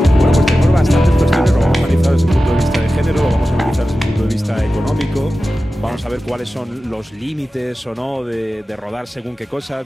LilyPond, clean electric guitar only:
\new Staff \with { instrumentName = "Clean electric guitar" } { \time 4/4 \key e \lydian \tempo 4 = 106 <fis d' e' a'>4. <fis d' e' b'>2~ <fis d' e' b'>8 | <fis d' e' a'>4. <fis d' e' a'>2 r8 | <gis cis' fis' ais'>4. <gis cis' fis' bis'>2~ <gis cis' fis' bis'>8 | <gis cis' fis' ais'>4. <gis cis' fis' ais'>4~ <gis cis' fis' ais'>16 <gis cis' fis' gis'>4~ <gis cis' fis' gis'>16 | }